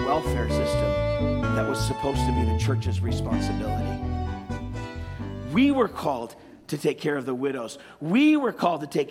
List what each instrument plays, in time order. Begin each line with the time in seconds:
Already playing: upright piano B3 D4 F#4, tenor saxophone F#4, violin section B4 B5
0.14 muted fingered electric bass stroke
0.24 fingered electric bass D2, baritone saxophone F#2
0.48 baritone saxophone D2, tenor saxophone D4
0.73 fingered electric bass B1
0.96 fingered electric bass A1
1.18 fingered electric bass G1, upright piano B3 D4 A4
1.42 fingered electric bass A1, baritone saxophone A2, upright piano A3 B3 E4, tenor saxophone C#4, violin section A4 A5
1.50 upright piano C#4
1.79 fingered electric bass A1
2.03 muted fingered electric bass stroke
2.13 fingered electric bass C#2, baritone saxophone B2
2.35 fingered electric bass E2, baritone saxophone A2
2.61 fingered electric bass A2
2.85 fingered electric bass F#2
3.06 fingered electric bass F#1, upright piano A3 C#4 E4
3.31 fingered electric bass G1, baritone saxophone G2, upright piano G3 B3 D4, violin section G4 G5
3.66 fingered electric bass F#1, violin section F#4 F#5
3.78 upright piano G3 B3 D4, horn section G3 B3 D4 B4, violin section G4 G5
4.01 fingered electric bass E1, baritone saxophone B2, violin section F#4 F#5
4.25 baritone saxophone G2, horn section G3 B3 D4 B4
4.49 fingered electric bass F#1, horn section G3 B3 D4 B4, upright piano G3 A#3 D4
4.56 upright piano B3
4.61 fingered electric bass G1
4.72 fingered electric bass A1, horn section G3 B3 D4 B4, violin section E4 E5
4.95 fingered electric bass E1
5.07 fingered electric bass F#1
5.19 fingered electric bass G1, baritone saxophone G2, upright piano G3 B3 D4, violin section D4 D5
5.54 fingered electric bass F#1
5.67 upright piano G3 B3 C#4, horn section G3 B3 D4 B4
5.90 fingered electric bass E1, baritone saxophone B2, violin section F#4 F#5
6.14 baritone saxophone G2, horn section G3 B3 D4 B4, violin section E4 E5
6.37 fingered electric bass F#1, upright piano G3 A3 D4, horn section G3 B3 D4 B4, violin section D4 D5
6.44 upright piano B3
6.50 fingered electric bass G1
6.61 fingered electric bass A1, horn section G3 B3 D4 B4
6.85 fingered electric bass E1
6.97 fingered electric bass F#1